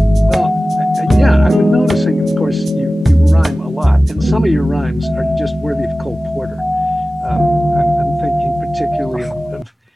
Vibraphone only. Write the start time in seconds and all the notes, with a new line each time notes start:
Already playing: E5
0.34 F#5
1.12 D#5
1.90 C#5
5.03 E5
6.58 F#5
7.36 F5
8.92 D#5